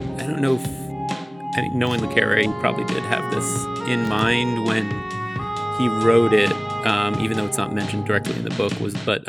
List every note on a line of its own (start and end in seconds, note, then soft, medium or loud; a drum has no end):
0.00 0.16 C2 medium
0.00 2.01 C#3 medium
0.00 2.00 F3 medium
0.00 1.50 C4 medium
0.00 2.01 C4 medium
0.00 2.01 C#4 medium
0.00 0.09 D#4 medium
0.00 1.50 D#4 medium
0.00 1.50 G4 medium
0.00 snare soft
0.09 1.68 D#4 medium
0.19 closed hi-hat medium
0.45 muted fingered electric bass stroke soft
0.45 snare soft
0.65 1.02 C#2 medium
0.65 kick medium
0.65 closed hi-hat medium
0.90 1.09 G#4 medium
1.09 1.33 C5 medium
1.09 snare loud
1.09 closed hi-hat medium
1.34 1.96 G#4 medium
1.53 1.92 G1 medium
1.53 closed hi-hat medium
1.98 2.55 F#1 medium
1.98 2.62 A#2 medium
1.98 2.62 F#3 medium
1.98 2.63 G#3 medium
1.98 5.08 A#3 medium
1.98 5.08 C#4 medium
1.98 2.48 C#4 medium
1.98 2.64 F4 loud
1.98 5.08 G#4 medium
1.98 kick loud
1.98 closed hi-hat medium
2.43 2.93 F4 medium
2.43 closed hi-hat medium
2.67 3.28 A#2 medium
2.67 3.29 F#3 medium
2.67 3.30 G#3 medium
2.67 3.30 F5 medium
2.88 3.38 F#4 loud
2.88 snare loud
2.88 closed hi-hat medium
3.12 closed hi-hat soft
3.32 3.71 A#1 medium
3.32 4.99 A#2 medium
3.32 4.99 F#3 medium
3.32 5.00 G#3 medium
3.32 closed hi-hat medium
3.36 5.01 C#4 medium
3.36 3.83 G#4 medium
3.56 kick medium
3.56 snare soft
3.76 muted fingered electric bass stroke soft
3.76 closed hi-hat medium
3.81 4.24 A#4 loud
4.02 4.39 C#2 medium
4.02 snare soft
4.21 kick medium
4.21 closed hi-hat medium
4.26 4.72 A#4 loud
4.66 snare loud
4.66 closed hi-hat medium
4.71 5.41 F#4 medium
4.91 kick medium
5.11 5.57 A1 medium
5.11 closed hi-hat medium
5.36 8.27 G#4 medium
5.36 kick medium
5.56 5.94 G#1 loud
5.56 8.66 A#3 medium
5.56 8.66 C4 medium
5.56 8.66 D#4 medium
5.56 closed hi-hat medium
6.01 6.76 G#1 medium
6.01 closed hi-hat medium
6.24 7.07 C3 medium
6.24 7.08 G#3 medium
6.24 7.08 A#3 medium
6.28 7.09 G5 medium
6.46 snare loud
6.46 closed hi-hat medium
6.70 closed hi-hat medium
6.89 muted fingered electric bass stroke soft
6.89 closed hi-hat medium
7.14 7.32 G1 medium
7.14 8.79 C3 medium
7.14 8.80 G#3 medium
7.14 8.80 A#3 medium
7.14 kick medium
7.14 snare soft
7.14 closed hi-hat soft
7.19 8.81 G5 medium
7.34 snare medium
7.34 closed hi-hat medium
7.61 muted fingered electric bass stroke soft
7.80 8.18 G#1 medium
7.80 snare medium
7.80 closed hi-hat medium
8.25 snare medium
8.25 closed hi-hat medium
8.51 snare medium
8.69 9.08 A1 medium
8.69 snare medium
8.69 closed hi-hat medium
8.95 snare medium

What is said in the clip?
I don't know if, I mean, knowing Le Carre, he probably did have this in mind when he wrote it, um, even though it's not mentioned directly in the book. Was but